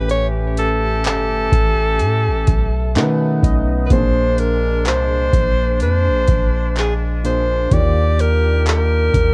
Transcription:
Already playing: A1 A2 A3 C#4 G4 B4
0.09 C#5, closed hi-hat
0.57 A4, closed hi-hat
1.05 G1 A4, clap, closed hi-hat
1.52 A1, kick, closed hi-hat
1.99 A2, closed hi-hat
2.28 A1
2.47 B1, kick, closed hi-hat
2.95 B2 D#3 A3 B3 C#4 D#4 A#4 F#5, clap, closed hi-hat
3.03 B4
3.43 B1 D#5, kick, closed hi-hat
3.86 A#2 B4
3.90 A#1 G#3 A#3 C4 D4 G#4 C5, kick, closed hi-hat
3.98 D4
4.38 A#4, closed hi-hat
4.86 C2 C5, clap, closed hi-hat
5.33 A#1, kick, closed hi-hat
5.80 F2 C5, closed hi-hat
6.09 A#1
6.28 A#1, kick, closed hi-hat
6.76 G#4, clap, closed hi-hat
7.24 A#2 A#3 D4 G#4 C5, closed hi-hat
7.71 D#2 D#3 A#3 D4 F4 G4 C#5 D5, kick, closed hi-hat
7.80 D5
8.19 A#4, closed hi-hat
8.66 A#4, clap, closed hi-hat
9.14 D#2, kick, closed hi-hat

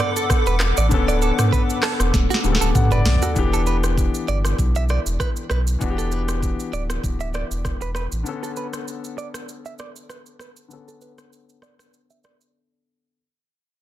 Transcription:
Already playing: D3 B3 C#4 A4 F#5 B5 D6
0.00 cross-stick
0.16 A4, shaker
0.30 kick, cross-stick, shaker
0.46 E1 B4, shaker
0.60 cross-stick, clap, shaker
0.77 A1 D5, shaker
0.89 D1 D3 B3 C#4, kick, shaker
0.94 A4
1.08 D5, shaker
1.22 A4, shaker
1.39 cross-stick, mid tom, shaker
1.53 B4, kick, shaker
1.70 shaker
1.83 A4, cross-stick, clap, open hi-hat, shaker
2.00 E1, cross-stick, shaker
2.14 D1, kick, snare, shaker
2.30 F#4, snare, shaker
2.43 D1 C#3 D3 B3 G4, shaker
2.52 A4, snare
2.61 D1 A4, shaker
2.75 F#5, kick, mid tom, shaker
2.85 mid tom
2.92 F#1 B4 D5, mid tom, shaker
3.05 B1, snare, open hi-hat, shaker
3.16 floor tom
3.22 F#4 A4, floor tom, shaker
3.34 E1 E3 B3 D4, kick, shaker
3.39 G4
3.54 A4, shaker
3.67 B4, shaker
3.84 cross-stick, shaker
3.98 kick, shaker
4.14 shaker
4.28 G1 D5, shaker
4.45 cross-stick, shaker
4.59 B1, kick, shaker
4.75 E5, shaker
4.89 D5, cross-stick, shaker
5.06 E1, shaker
5.20 B4, kick, cross-stick, shaker
5.36 shaker
5.50 B1 B4, cross-stick, shaker
5.67 shaker
5.79 E1 E3 B3 D4, kick, shaker
5.84 F#4
5.90 G4
5.98 A4, shaker
6.12 B4, shaker
6.29 cross-stick, shaker
6.42 kick, shaker
6.60 shaker
6.73 D1 D5, shaker
6.90 cross-stick, shaker
7.04 D1, kick, shaker
7.20 E5, shaker
7.34 D5, cross-stick, shaker
7.51 E1, shaker
7.65 kick, cross-stick, shaker
7.81 E1 B4, shaker
7.95 B4, cross-stick, shaker
8.12 A1, shaker
8.23 D3 B3 C#4, shaker
8.28 A4
8.43 A4, shaker
8.56 B4, shaker
8.73 cross-stick, shaker
8.88 shaker
9.04 shaker
9.18 D5, shaker
9.34 cross-stick, shaker
9.49 shaker
9.65 E5, shaker
9.79 D5, cross-stick, shaker
9.96 shaker
10.10 B4, cross-stick, shaker
10.26 shaker
10.39 B4, cross-stick, shaker
10.57 shaker
10.68 D3 B3 C#4, shaker
10.73 A4
10.88 A4, shaker
11.01 B4, shaker
11.18 cross-stick, shaker
11.33 shaker
11.49 shaker
11.62 D5, cross-stick, shaker
11.79 cross-stick, shaker
11.94 shaker
12.10 E5, shaker
12.24 D5, cross-stick, shaker
12.41 shaker

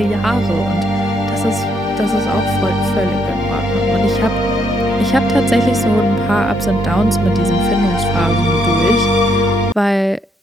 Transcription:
0.05 G1 G2 A#3 D4 G4 A#4 D5 F5 G5
1.68 G5
3.30 C4 F4 C5 F5
4.10 D#5
4.92 F5
6.54 G1 G2 A#3 A#4
7.35 G5
8.15 D6

